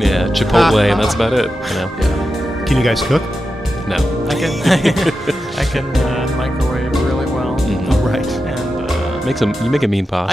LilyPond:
<<
  \new Staff \with { instrumentName = "Tonewheel organ" } { \time 6/8 \key ees \major \tempo 4. = 61 <ees' aes'>4. <ees' g' c''>4. | <bes g' bes'>4. <bes g'>4. | <d' f'>4. <f' aes' c''>4. | <ees' g' bes'>4. <bes g'>4. |
<c' f' aes'>4. <ees' f' c''>4. | }
  \new Staff \with { instrumentName = "Tonewheel organ" } { \time 6/8 \key ees \major <bes c' g'>4. r4. | <f g d''>2. | <d aes c'>4. r4. | <ees bes d''>4. <f g des'>4. |
<f bes>4. <f bes c'>8 r4 | }
  \new Staff \with { instrumentName = "Upright piano" } { \time 6/8 \key ees \major <aes c' ees' g' bes' c''>2. | <g bes d' ees' bes'>2. | <aes bes des' d' f' bes'>2. | <g bes c' ees' bes'>4. <f g bes des' ees' bes'>4. |
<aes c' ees' f' c''>2. | }
  \new Staff \with { instrumentName = "Upright piano" } { \clef bass \time 6/8 \key ees \major aes,4. r4. | ees4. r4. | bes,4. r4. | c4. ees4. |
aes,4. r4. | }
  \new Staff \with { instrumentName = "Upright bass" } { \clef bass \time 6/8 \key ees \major aes,,4. ees,4. | ees,4. bes,,4. | bes,,4. f,4. | c,4. ees,4. |
aes,,4. ees,4. | }
  \new DrumStaff \with { instrumentName = "Drums" } \drummode { \time 6/8 <hh bd>8 hh8 hh8 <hh ss>8 hh8 hh8 | <hh bd>8 hh8 <hh bd>8 <hh ss>8 hh8 <hh bd>8 | <hh bd>8 hh8 hh8 <hh ss>8 hh8 <hh bd>8 | <hh bd>8 hh8 <hh bd>8 <hh ss>8 hh8 <hh bd>8 |
<hh bd>8 hh8 <hh ss>8 <hh ss>8 hh8 hh8 | }
>>